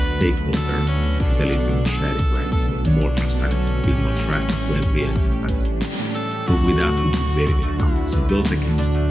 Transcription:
Already playing: D2 D3 F#3 A3 B3 D4 F#4 B4
0.04 closed hi-hat
0.21 D3 B3 D4 B4, kick, closed hi-hat
0.37 closed hi-hat
0.54 A4, snare, closed hi-hat
0.71 D3 B3 D4 F#4, closed hi-hat
0.87 C#4, closed hi-hat
1.03 closed hi-hat
1.20 B1 B2 B3 D4 A4, kick, closed hi-hat
1.36 closed hi-hat
1.53 closed hi-hat
1.69 B2 B3 D4 A4, closed hi-hat
1.86 A4, snare, closed hi-hat
2.02 closed hi-hat
2.19 kick, closed hi-hat
2.35 B2 B3 D4 A4, closed hi-hat
2.52 A4, kick, closed hi-hat
2.68 closed hi-hat
2.85 B2 B3 D4 C#5, kick, closed hi-hat
3.01 closed hi-hat
3.18 snare, closed hi-hat
3.34 B2 B3 D4 A4, closed hi-hat
3.51 C#4, closed hi-hat
3.67 closed hi-hat
3.84 A1 A2 E3 G3 A3 C#4 G4, kick, closed hi-hat
4.00 closed hi-hat
4.16 snare, closed hi-hat
4.33 A2 A3 C#4 G4, closed hi-hat
4.50 snare, closed hi-hat
4.66 closed hi-hat
4.82 kick, closed hi-hat
4.99 A2 A3 C#4 G4, closed hi-hat
5.16 kick, closed hi-hat, swell
5.32 closed hi-hat
5.49 A2 A3 C#4 B4, kick, closed hi-hat
5.65 closed hi-hat
5.82 snare, closed hi-hat
5.98 A2 A3 C#4 G4, closed hi-hat
6.14 A4, closed hi-hat
6.31 closed hi-hat
6.47 D2 A2 D3 F#3 A3 D4 F#4, kick, closed hi-hat, crash, shaker
6.64 closed hi-hat, shaker
6.81 D3, closed hi-hat
6.97 D3 A3 D4 F#4, closed hi-hat, shaker
7.14 D3, snare, closed hi-hat, shaker
7.30 closed hi-hat, shaker
7.47 D3, kick, open hi-hat
7.63 D3 A3 D4 F#4, closed hi-hat, shaker
7.79 D3 E4, kick, closed hi-hat, shaker
7.96 closed hi-hat, shaker
8.12 D3 A3 D4 B4, kick, closed hi-hat
8.29 A3, closed hi-hat, shaker
8.45 D3, snare, closed hi-hat, shaker
8.62 D3 A3 D4 F#4, closed hi-hat, shaker
8.78 D3 D4, open hi-hat
8.95 A3, closed hi-hat, shaker

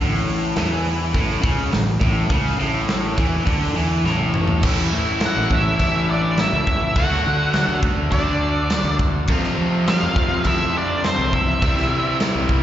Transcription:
Already playing: A1
0.00 A2
0.14 snare
0.28 open hi-hat
0.56 E2 E3, snare, open hi-hat
0.85 open hi-hat
1.14 A1 A2, kick, open hi-hat
1.30 snare
1.42 C#2 C#3, kick, open hi-hat
1.72 A1 A2, snare, open hi-hat
2.01 A1 A2, kick, open hi-hat
2.30 C#2 C#3, kick, open hi-hat
2.46 snare
2.60 A1 A2, open hi-hat
2.88 snare, open hi-hat
3.17 E2 E3, kick, open hi-hat
3.46 D2 D3, kick, open hi-hat
3.62 snare
3.75 E2 E3, open hi-hat
4.04 A1 A2, snare
4.19 high tom
4.34 mid tom
4.48 floor tom
4.63 A1 A2 E3 A3 C#4, kick, crash
4.67 E4
4.79 snare
4.92 A2
5.21 snare, crash
5.26 F#4 F#5
5.36 A1
5.50 A1 E4, kick
5.55 E5
5.79 kick, crash
6.10 D4 D5
6.37 E4 E5, snare, crash
6.53 C#2
6.67 kick
6.96 D2 D3 A3 D4 F#4 F#5, kick, crash
7.00 F#4
7.11 snare
7.27 D3
7.53 snare, crash
7.68 D2
7.83 D2, kick
8.12 D4 D5, kick, crash
8.70 snare, crash
8.84 D2
8.99 kick
9.28 F2 C3 F3 A3 C4, kick, crash
9.32 F4
9.43 snare
9.58 F3
9.88 F4 F5, snare, crash
10.03 F2
10.16 F2, kick
10.44 E4 E5, kick, crash
10.76 D4 D5
11.04 C4 C5, snare, crash
11.18 C2
11.33 E4 E5, kick
11.62 C2 C3 E3 G3 C4 E4, kick, crash
11.78 snare
11.91 C3
12.20 snare, crash
12.35 C2
12.49 C2, kick

